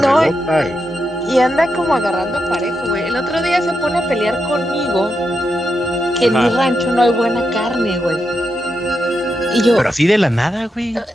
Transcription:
0.00 9.78 F4 medium
0.00 9.78 C5 medium
0.00 8.70 D#5 medium
0.00 2.51 G5 medium
0.00 9.78 G#5 medium
0.00 8.72 F6 medium
2.20 9.78 F5 medium
8.69 9.78 A#3 medium
8.74 9.78 G#6 medium
9.44 9.78 G#4 medium

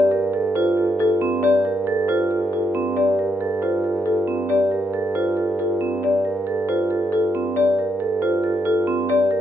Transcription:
0.00 9.41 G2 medium
0.00 0.18 G4 medium
0.00 0.18 D5 loud
0.11 0.40 A#4 medium
0.33 0.62 A4 medium
0.55 0.84 F4 medium
0.55 0.84 C5 medium
0.77 1.06 A4 medium
1.00 1.28 F4 medium
1.00 1.28 A4 medium
1.22 1.50 C4 medium
1.43 1.72 G4 medium
1.43 1.71 D5 medium
1.65 1.93 A#4 medium
1.87 2.15 A4 medium
2.08 2.37 F4 medium
2.08 2.37 C5 medium
2.31 2.59 A4 medium
2.53 2.81 F4 medium
2.53 2.81 A4 medium
2.75 3.03 C4 medium
2.97 3.25 G4 medium
2.97 3.25 D5 medium
3.19 3.47 A#4 medium
3.41 3.69 A4 medium
3.62 3.90 F4 medium
3.62 3.91 C5 medium
3.84 4.12 A4 medium
4.06 4.34 F4 medium
4.06 4.34 A4 medium
4.28 4.56 C4 medium
4.49 4.78 G4 medium
4.49 4.78 D5 medium
4.71 5.00 A#4 medium
4.94 5.22 A4 medium
5.15 5.44 F4 medium
5.15 5.44 C5 medium
5.37 5.65 A4 medium
5.59 5.87 F4 medium
5.59 5.88 A4 medium
5.81 6.09 C4 medium
6.03 6.31 G4 medium
6.03 6.32 D5 medium
6.25 6.53 A#4 medium
6.47 6.75 A4 medium
6.69 6.97 F4 medium
6.69 6.97 C5 medium
6.91 7.19 A4 medium
7.12 7.41 F4 medium
7.12 7.41 A4 medium
7.35 7.63 C4 medium
7.56 7.85 G4 medium
7.56 7.85 D5 medium
7.79 8.07 A#4 medium
8.00 8.28 A4 medium
8.22 8.50 F4 medium
8.22 8.50 C5 medium
8.44 8.72 A4 medium
8.65 8.94 F4 medium
8.65 8.94 A4 medium
8.87 9.16 C4 medium
9.09 9.38 G4 medium
9.09 9.38 D5 medium
9.31 9.41 A#4 medium

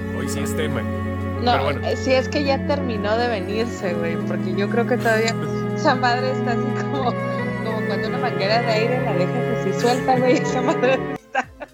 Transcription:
0.00 3.81 F#2 soft
0.00 1.75 A3 soft
0.00 1.75 C#4 soft
0.00 0.27 A4 soft
0.26 0.64 G#4 soft
0.63 1.38 F#4 soft
1.36 1.74 G#4 soft
1.73 3.85 F#3 soft
1.73 2.83 A3 soft
1.73 2.47 A4 soft
2.45 2.82 E4 soft
2.80 3.85 C#4 soft
2.80 3.15 F#4 soft
3.15 3.51 E4 soft
3.49 3.87 F#4 soft
3.84 8.08 B2 soft
3.84 6.00 G#3 soft
3.84 4.90 G#3 soft
3.84 4.22 G#4 soft
4.20 4.57 E4 soft
4.55 4.91 F#4 soft
4.91 5.29 G#3 soft
4.91 7.06 G#4 medium
5.27 5.63 E3 soft
5.61 5.99 F#3 soft
5.97 6.34 G#3 soft
5.97 7.03 B3 soft
6.33 6.70 A3 soft
6.68 7.02 G#3 soft
7.03 8.09 F#3 soft
7.03 8.09 G#3 soft
7.03 7.40 C#5 medium
7.38 7.74 B4 medium
7.73 8.07 A4 medium
8.07 10.14 C#3 soft
8.07 9.11 F3 soft
8.07 9.11 F4 medium
8.07 8.43 G#4 medium
8.41 8.76 B4 medium
8.75 9.08 A4 medium
9.09 10.13 F3 soft
9.09 10.17 C#4 medium
9.09 9.80 G#4 medium
9.79 10.14 A4 medium
10.13 11.16 D3 soft
10.13 11.16 F#3 soft
10.13 11.16 B3 medium
10.13 10.51 B4 medium
10.49 10.85 G#4 medium
10.84 11.16 F#4 soft

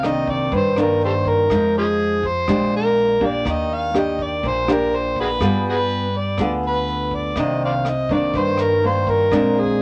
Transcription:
0.00 0.48 C2 medium
0.00 0.50 C3 soft
0.00 0.73 D#3 medium
0.00 0.73 A#3 soft
0.00 cross-stick medium
0.00 closed hi-hat soft
0.04 0.73 D4 medium
0.04 0.32 D#5 medium
0.27 0.53 D5 medium
0.27 kick soft
0.27 closed hi-hat soft
0.52 1.47 G2 soft
0.52 1.46 G2 medium
0.52 0.82 C5 medium
0.52 kick medium
0.52 closed hi-hat soft
0.76 1.46 D#3 medium
0.76 1.46 A#3 medium
0.76 1.46 D4 soft
0.76 cross-stick medium
0.80 1.03 A#4 medium
1.01 1.12 G4 medium
1.01 1.13 A4 medium
1.01 1.31 C5 medium
1.01 closed hi-hat soft
1.25 kick soft
1.25 closed hi-hat soft
1.29 1.76 A#4 medium
1.50 2.44 F2 medium
1.50 2.46 F3 soft
1.50 2.16 G#3 soft
1.50 2.16 D#4 medium
1.50 kick medium
1.50 cross-stick medium
1.50 closed hi-hat soft
1.75 1.86 C#4 medium
1.75 1.85 F4 medium
1.75 2.28 G#4 medium
1.75 closed hi-hat soft
1.99 closed hi-hat soft
2.23 2.74 C5 medium
2.23 kick soft
2.23 closed hi-hat soft
2.48 3.42 A#1 medium
2.48 3.43 A#2 soft
2.48 3.17 G#3 soft
2.48 3.17 D4 soft
2.48 3.17 G4 soft
2.48 kick soft
2.48 cross-stick soft
2.48 closed hi-hat soft
2.72 closed hi-hat soft
2.76 3.28 A#4 medium
2.97 closed hi-hat soft
3.20 3.90 A#3 soft
3.20 3.90 D4 soft
3.20 3.90 G4 soft
3.20 kick medium
3.20 closed hi-hat soft
3.26 3.52 D5 medium
3.45 4.39 D#2 medium
3.45 4.40 D#3 soft
3.45 kick medium
3.45 cross-stick medium
3.45 closed hi-hat soft
3.51 3.76 D#5 medium
3.70 closed hi-hat soft
3.74 4.00 F5 medium
3.94 4.63 A#3 medium
3.94 4.64 D4 soft
3.94 4.64 G4 medium
3.94 cross-stick soft
3.94 closed hi-hat soft
3.98 4.24 D#5 medium
4.19 4.49 D5 medium
4.19 kick soft
4.19 closed hi-hat soft
4.43 5.37 A#1 medium
4.43 5.38 A#2 soft
4.43 kick medium
4.43 closed hi-hat soft
4.48 4.74 C5 medium
4.68 5.37 A#3 soft
4.68 5.37 D4 medium
4.68 5.37 G4 medium
4.68 cross-stick medium
4.72 4.98 A#4 medium
4.92 5.18 C5 medium
4.92 closed hi-hat soft
5.16 kick soft
5.16 closed hi-hat soft
5.20 5.29 F#4 medium
5.20 5.28 G#4 medium
5.20 5.64 B4 medium
5.40 6.34 G2 medium
5.40 6.36 G3 soft
5.40 6.06 B3 soft
5.40 6.06 F4 soft
5.40 6.07 G#4 medium
5.40 kick medium
5.40 cross-stick medium
5.40 closed hi-hat soft
5.65 closed hi-hat soft
5.69 5.76 F#4 medium
5.69 5.77 G#4 medium
5.69 6.19 B4 medium
5.89 closed hi-hat soft
6.13 closed hi-hat soft
6.17 6.53 D5 medium
6.38 7.32 D2 medium
6.38 7.34 D3 soft
6.38 7.33 B3 soft
6.38 7.33 F4 soft
6.38 7.33 G#4 soft
6.38 kick medium
6.38 cross-stick soft
6.38 closed hi-hat soft
6.62 closed hi-hat soft
6.67 7.17 B4 medium
6.87 closed hi-hat soft
7.11 kick soft
7.11 closed hi-hat soft
7.15 7.42 D5 medium
7.36 8.30 C2 medium
7.36 8.32 C3 soft
7.36 7.85 D#3 medium
7.36 7.85 A#3 soft
7.36 7.85 D4 medium
7.36 kick medium
7.36 cross-stick soft
7.36 closed hi-hat soft
7.41 7.63 D#5 medium
7.61 closed hi-hat soft
7.65 7.74 C5 soft
7.65 7.72 D5 soft
7.65 7.91 F5 medium
7.85 cross-stick soft
7.85 closed hi-hat soft
7.89 8.14 D#5 medium
8.09 8.79 D#3 soft
8.09 8.79 A#3 soft
8.09 8.79 D4 medium
8.09 8.39 D5 medium
8.09 kick soft
8.09 closed hi-hat soft
8.33 9.27 G2 medium
8.33 9.30 G2 soft
8.33 kick medium
8.33 closed hi-hat soft
8.38 8.63 C5 medium
8.57 cross-stick soft
8.62 8.88 A#4 medium
8.82 9.28 D#3 soft
8.82 9.28 A#3 medium
8.82 9.28 D4 soft
8.82 9.12 C5 medium
8.82 closed hi-hat soft
9.07 9.61 A#4 medium
9.07 kick soft
9.07 closed hi-hat soft
9.31 9.82 A#1 medium
9.31 9.82 A#2 medium
9.31 9.80 G#3 soft
9.31 9.80 C4 soft
9.31 9.80 D4 medium
9.31 kick medium
9.31 cross-stick medium
9.31 closed hi-hat soft
9.56 9.82 G#4 medium
9.56 closed hi-hat soft

